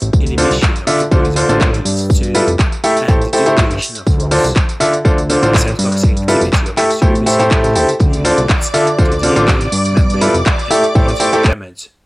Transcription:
0.02 A1, closed hi-hat, tambourine
0.13 D2, kick, tambourine
0.26 closed hi-hat, tambourine
0.38 D3 D4 F4 A4 C5, open hi-hat, tambourine
0.51 C2, closed hi-hat, tambourine
0.62 kick, clap, tambourine
0.76 closed hi-hat, tambourine
0.87 D3 D4 F4 A4 E5, open hi-hat, tambourine
1.00 closed hi-hat, tambourine
1.12 D2 D3 D4 F4 A4 C5, kick, tambourine
1.25 closed hi-hat, tambourine
1.36 D3 D4 F4 A4 C5, open hi-hat, tambourine
1.49 A1 D3 D4 F4 A4 C5, closed hi-hat, tambourine
1.61 kick, clap, tambourine
1.74 closed hi-hat, tambourine
1.85 G2, open hi-hat, tambourine
1.99 closed hi-hat, tambourine
2.10 kick, tambourine
2.23 closed hi-hat, tambourine
2.35 G3 E4 F4 A4 B4, open hi-hat, tambourine
2.47 F1, closed hi-hat, tambourine
2.59 kick, clap, tambourine
2.72 closed hi-hat, tambourine
2.84 A3 E4 G4 A4 E5, open hi-hat, tambourine
2.97 closed hi-hat, tambourine
3.08 A1 A3 E4 G4 A4 C5, kick, tambourine
3.21 closed hi-hat, tambourine
3.33 A3 E4 G4 A4 C5, open hi-hat, tambourine
3.46 A3 E4 G4 A4 C5, closed hi-hat, tambourine
3.57 A1, kick, clap, tambourine
3.71 G1, closed hi-hat, tambourine
3.82 open hi-hat, tambourine
3.95 closed hi-hat, tambourine
4.07 D2, kick, tambourine
4.20 closed hi-hat, tambourine
4.31 D3 D4 F4 A4 C5, open hi-hat, tambourine
4.44 C2, closed hi-hat, tambourine
4.56 kick, clap, tambourine
4.69 closed hi-hat, tambourine
4.80 D3 D4 F4 A4 E5, open hi-hat, tambourine
4.93 closed hi-hat, tambourine
5.05 D2 D3 D4 F4 A4 C5, kick, tambourine
5.18 closed hi-hat, tambourine
5.30 D3 D4 F4 A4 C5, open hi-hat, tambourine
5.43 A1 D3 D4 F4 A4 C5, closed hi-hat, tambourine
5.54 kick, clap, tambourine
5.68 closed hi-hat, tambourine
5.79 G2, open hi-hat, tambourine
5.92 closed hi-hat, tambourine
6.03 kick, tambourine
6.17 closed hi-hat, tambourine
6.28 G3 E4 F4 A4 B4, open hi-hat, tambourine
6.41 F1, closed hi-hat, tambourine
6.53 kick, clap, tambourine
6.66 closed hi-hat, tambourine
6.77 A3 E4 G4 A4 E5, clap, open hi-hat, tambourine
6.90 closed hi-hat, tambourine
7.02 A2 A3 E4 G4 A4 C5, kick, tambourine
7.15 closed hi-hat, tambourine
7.26 A3 E4 G4 A4 C5, open hi-hat, tambourine
7.39 A3 E4 G4 A4 C5, closed hi-hat, tambourine
7.51 A3 E4 G4 A4, kick, clap, tambourine
7.64 closed hi-hat, tambourine
7.75 D2 E4 G4 A4 C5, open hi-hat, tambourine
7.89 closed hi-hat, tambourine
8.00 D2 D5 D6, kick, tambourine
8.13 closed hi-hat, tambourine
8.25 D3 D4 F4 A4 C5, open hi-hat, tambourine
8.38 C2, closed hi-hat, tambourine
8.49 kick, clap, tambourine
8.62 closed hi-hat, tambourine
8.74 D3 D4 F4 A4 E5, open hi-hat, tambourine
8.87 closed hi-hat, tambourine
8.98 D2 D3 D4 F4 A4 C5, kick, tambourine
9.12 closed hi-hat, tambourine
9.23 D3 D4 F4 A4 C5, open hi-hat, tambourine
9.36 A1 D3 D4 F4 A4 C5, closed hi-hat, tambourine
9.48 kick, clap, tambourine
9.61 closed hi-hat, tambourine
9.72 G2, open hi-hat, tambourine
9.85 closed hi-hat, tambourine
9.97 kick, tambourine
10.10 closed hi-hat, tambourine
10.21 G3 E4 F4 A4 B4, open hi-hat, tambourine
10.34 F1, closed hi-hat, tambourine
10.46 kick, clap, tambourine
10.59 closed hi-hat, tambourine
10.70 A3 E4 G4 A4 E5, open hi-hat, tambourine
10.84 closed hi-hat, tambourine
10.95 A1 A3 E4 G4 A4 C5, kick, tambourine
11.08 closed hi-hat, tambourine
11.20 A3 E4 G4 A4 C5, open hi-hat, tambourine
11.33 A3 E4 G4 A4 C5, closed hi-hat, tambourine
11.44 A1, kick, clap, tambourine

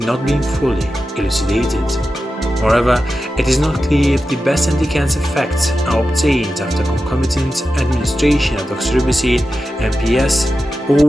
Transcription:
Already playing: G3 C4 E4 G4 A4 C5 E5 A5
0.00 cross-stick, shaker
0.24 A1 G3 C4, shaker
0.29 E4 A4
0.42 shaker
0.54 kick, shaker
0.68 A1
0.81 kick, shaker
0.94 cross-stick, low woodblock, shaker
1.08 shaker
1.22 A1
1.35 shaker
1.49 shaker
1.57 A1 G3 C4 B5
1.62 E4 A4, shaker
1.89 shaker
2.02 E1, kick, shaker
2.15 cross-stick, shaker
2.38 A1 G3 C4
2.42 E4 A4, shaker
2.56 shaker
2.69 kick, shaker
2.82 A1
2.95 kick, shaker
3.09 cross-stick, shaker
3.22 shaker
3.36 A1
3.51 shaker
3.62 low woodblock, shaker
3.72 D2 F3 C4 F4 D5 A5, kick, shaker
3.77 D4 A4
4.03 shaker
4.17 A1, kick, low woodblock, shaker
4.30 cross-stick, shaker
4.52 D2 F3 C4
4.57 D4 A4, shaker
4.70 shaker
4.83 kick, shaker
4.97 D2
5.10 kick, shaker
5.24 cross-stick, low woodblock, shaker
5.37 shaker
5.50 D2
5.64 shaker
5.78 shaker
5.86 F3 C4
5.90 D2 D4 A4, shaker
6.18 shaker
6.31 A1, kick, low woodblock, shaker
6.43 cross-stick, shaker
6.67 D2 F3 C4
6.71 D4 A4, shaker
6.85 shaker
6.97 kick, shaker
7.11 D2
7.24 kick, shaker
7.37 cross-stick, shaker
7.52 shaker
7.65 D2
7.78 shaker
7.91 low woodblock, shaker
8.00 G3 C4 G4 E5 A5
8.04 A1 E4 A4, kick, shaker
8.31 shaker
8.45 E1, kick, low woodblock, shaker
8.58 cross-stick, shaker
8.80 G3 C4
8.85 A1 E4 A4, shaker
8.99 shaker
9.11 kick, shaker
9.25 A1
9.38 kick, shaker
9.52 cross-stick, low woodblock, shaker
9.66 shaker
9.79 A1
9.92 shaker
10.06 shaker
10.15 A1 G3 C4
10.19 E4 A4, shaker
10.46 shaker
10.59 E1, kick, shaker
10.72 cross-stick, shaker
10.95 A1 G3 C4, shaker
11.00 E4

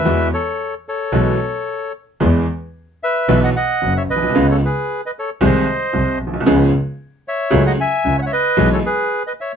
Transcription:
Already playing: B4 E5
0.05 E2 E3 G#3 B3 F#4
0.34 A4 C#5
0.88 A4 C#5
1.12 B1 B2 E3 G#3 B3 F#4
2.20 E2 E3 G#3 B3 G#4
3.03 B4 E5
3.28 B1 B2 E3 F#3 B3 F#4
3.44 D#5 F#5
3.56 D#5 F#5
3.81 F#1 F#2
3.97 C#5 E5
4.09 B1 B4 D#5
4.16 A#1
4.23 B1
4.30 C2
4.35 C#2 C#3 G#3 B3 F4
4.51 A4 C#5
4.65 G#4 B4
5.06 B4 D#5
5.19 A4 C#5
5.41 C2 C3 D#3 G#3 C4 G#4
5.45 C5 D#5
5.93 C2 C3
6.21 B1
6.27 A#1
6.34 B1
6.40 C2
6.46 C#2 C#3 F3 B3 C#4 G#4
7.28 C#5 E5
7.50 C#2 C#3 F#3 A3 C#4 G#4
7.67 D#5 F#5
7.81 E5 G#5
8.05 C#2 C#3
8.22 C#5 F#5
8.27 E5
8.32 B4 D#5
8.57 B1 B2 E3 G#3 B3 G#4
8.73 A4 C#5
8.86 G#4 B4
9.27 B4 D#5
9.41 C#5 E5

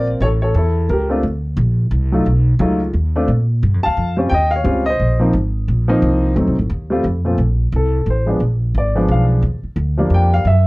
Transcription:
Already playing: A#1 A#3 C4 F4 A#4
0.20 A1 A4 C#5
0.42 A4 C#5
0.54 E2 E4 A4
0.89 C#2 G4 A#4
1.09 A3 C4 D4 F4
1.23 D2
1.57 A#1
1.91 C2
2.12 F#3 A3 D#4 F4
2.26 B1
2.59 C#2 F#3 A3 D#4 F4
2.93 D#2
3.16 A3 C4 D4 F4
3.28 A#2
3.63 G2
3.74 F2
3.83 D2 F5 A5
3.97 F2
4.17 G3 C4 C#4 F4
4.29 D#2 G5
4.34 D#5
4.51 F5
4.56 C#5
4.64 C#2 G3 C4 C#4 F4
4.86 C5 D#5
5.00 A#1
5.20 F3 A#3 C4 D#4
5.33 G#1
5.68 A#1
5.88 F3 A#3 C4 D#4
6.02 C2
6.36 D2 F#3 A3 C4 D#4
6.47 C2
6.59 A1
6.70 D#2
6.90 G3 A3 C4 F4
7.04 F2
7.25 A#2 F3 A3 C4 F4
7.38 A#1
7.72 C2 A4
8.06 A1
8.10 C5
8.26 F3 G#3 B3 D4
8.40 A#1
8.75 G#1 D5
8.95 F3 G#3 B3 D4
9.08 B1 F5
9.42 D#2
9.63 muted upright bass stroke
9.76 D2
9.97 F3 G3 A#3 D4
10.10 F2
10.14 G5
10.34 F5
10.45 F#2 E5

